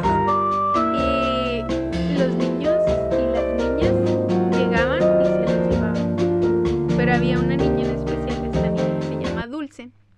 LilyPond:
<<
  \new Staff \with { instrumentName = "Accordion" } { \time 4/4 \key f \major \tempo 4 = 127 bes'8 d''4 e''2 r8 | r1 | r1 | r1 |
r1 | }
  \new Staff \with { instrumentName = "Grand piano" } { \time 4/4 \key f \major <d' g' bes' f''>2 <d' bes' c'' e''>2 | r4. ees''8 e''8 c''8 d''8 bes'8 | c''8 <d' ees'>8 ges'8 bes'8 <b' c''>8 ees''8 d''8 c''8 | bes'8 d'8 f'8 bes'4. r4 |
r1 | }
  \new Staff \with { instrumentName = "Grand piano" } { \time 4/4 \key f \major r1 | r8 <g a e'>8 r4 <g a e'>8 r4. | <ges bes c' f'>8 r2. r8 | <bes f'>4. <a bes f'>8 r2 |
<ees bes d'>4. r8 <g a ees'>8 r4. | }
  \new Staff \with { instrumentName = "Nylon-string guitar" } { \time 4/4 \key f \major << { <d' f' bes'>4 r8 <bes d' e'>2 <a c' e'>8~ | <a c' e'>4 <a c' e'>4 r8 <a c' e'>4. | <ges c' f'>8 r8 <ges c' f'>4 r8 <ges c' f'>4 <f bes d'>8~ | <f bes d'>4 <f bes d'>4 r8 <f bes d'>4. |
<bes ees' g'>8 r8 <bes ees' g'>4 <ees a c'>8 <ees a c'>4 <f a d'>8 | } \\ { g2 c2 | f2 c2 | aes,2 ees2 | g,2 d2 |
c2 f,2 | } >> }
  \new Staff \with { instrumentName = "Upright bass" } { \clef bass \time 4/4 \key f \major g,,2 c,2 | f,2 c,2 | aes,2 ees,2 | g,2 d,2 |
c,2 f,2 | }
  \new DrumStaff \with { instrumentName = "Drums" } \drummode { \time 4/4 <bd ss sn>8 sn8 sn8 <bd ss sn>8 <bd sn>8 sn8 sn8 <bd ss sn>8 | <cymc bd sn>8 sn8 <ss sn>8 <bd sn>8 <bd ss sn>8 sn8 sn8 <bd sn>8 | <bd ss sn>8 sn8 sn8 <bd ss sn>8 <bd sn>8 sn8 sn8 <bd ss sn>8 | <bd sn>8 sn8 <ss sn>8 <bd sn>8 <bd ss sn>8 sn8 sn8 <bd sn>8 |
<bd ss sn>8 sn8 sn8 <bd ss sn>8 <bd sn>8 sn8 sn8 <bd ss sn>8 | }
>>